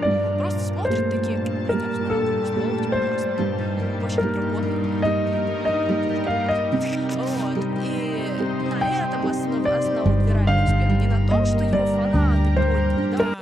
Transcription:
<<
  \new Staff \with { instrumentName = "Grand piano" } { \time 4/4 \key c \dorian \tempo 4 = 72 d''4 c''4 bes'8 a'4 c''8~ | c''4 bes'4 ees''8. ees''8. f''16 ees''16~ | ees''2~ ees''8 g''4 d''8~ | \key g \minor d''8 f''4 ees''8 d''4 c''8. bes'16 | }
  \new Staff \with { instrumentName = "Ambient pad" } { \time 4/4 \key c \dorian << { <g, bes, a''>1 | <g, ees' bes'>1 | <c ees' c''>1 | \key g \minor <g' bes''>1 | } \\ { g1~ | g1~ | g1 | bes'1 | } >> }
  \new Staff \with { instrumentName = "Steel-string acoustic guitar" } { \time 4/4 \key c \dorian r1 | <g, g'>16 ees'16 bes16 ees'16 g16 g'16 bes16 g'16 <g, g'>16 ees'16 bes16 ees'16 g16 g'16 bes16 g'16 | <c g'>16 ees'16 c'16 ees'16 g16 g'16 c'16 g'16 <c g'>16 ees'16 c'16 ees'16 g16 g'16 c'16 g'16 | \key g \minor g,16 d'16 g'16 d'16 g16 g'8 bes16 g,16 d'16 g'16 d'16 g16 g'16 d'16 bes16 | }
  \new Staff \with { instrumentName = "Upright piano" } { \time 4/4 \key c \dorian g,4 <a bes g'>4 <g bes g'>4 <a bes g'>4 | g,4 <bes ees' g'>4 <bes ees' g'>4 <bes ees' g'>4 | c4 <c' ees' g'>4 <c' ees' g'>4 <c' ees' g'>4 | \key g \minor g8 d8 g8 bes8 g8 d'8 g8 d'8 | }
  \new Staff \with { instrumentName = "Fingered electric bass" } { \clef bass \time 4/4 \key c \dorian r1 | r1 | r1 | \key g \minor g,,8. g,,4.~ g,,16 d,4 r8 | }
>>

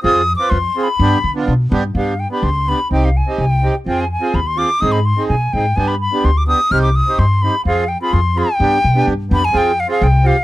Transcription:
<<
  \new Staff \with { instrumentName = "Flute" } { \time 2/4 \tempo 4 = 126 \tuplet 3/2 { ees'''4 d'''8 c'''4 b''8~ } | b''8 r4. | f''8 g''16 b''16 c'''8 b''8 | g''16 f''16 aes''8 g''8. r16 |
g''16 aes''16 aes''8 b''16 c'''16 d'''8 | ees'''16 b''16 c'''8 aes''8 g''8 | aes''16 b''16 b''8 c'''16 d'''16 ees'''8 | f'''16 d'''16 ees'''8 c'''8 b''8 |
f''8 g''16 b''16 c'''8 g''8~ | g''4. b''16 aes''16 | g''8 f''16 f''16 g''8 f''8 | }
  \new Staff \with { instrumentName = "Accordion" } { \time 2/4 <c' f' aes'>8 r16 <c' f' b'>16 r8 <c' f' aes'>16 r16 | <b d' g'>8 r16 <b d' f'>16 r8 <b d' g'>16 r16 | <b d' g'>8 r16 <b d' g'>16 r8 <b d' g'>16 r16 | <c' ees' g'>8 r16 <c' ees' g'>16 r8 <c' ees' g'>16 r16 |
<c' f' aes'>8 r16 <c' f' aes'>16 r8 <c' f' aes'>16 r16 | <c' ees' aes'>8 r16 <c' ees' aes'>16 r8 <c' ees' aes'>16 r16 | <b d' g'>8 r16 <b d' g'>16 r8 <b d' g'>16 r16 | <c' ees' g'>8 r16 <c' ees' g'>16 r8 <c' ees' g'>16 r16 |
<c' f' aes'>8 r16 <c' f' aes'>16 r8 <c' f' aes'>16 r16 | <b d' g'>8 r16 <b d' g'>16 r8 <b d' g'>16 r16 | <c' f' aes'>8 r16 <c' f' aes'>16 r8 <c' f' g'>16 r16 | }
  \new Staff \with { instrumentName = "Upright bass" } { \clef bass \time 2/4 f,4 f,8 r8 | g,8 d8 b,8 g,8 | g,4 cis,4 | c,4 c,4 |
f,4 ees,4 | aes,4 b,8 aes,8 | g,4 d,4 | c,4 g,4 |
f,4 f,4 | g,8 b,8 g,8 f,8 | f,4 c,4 | }
>>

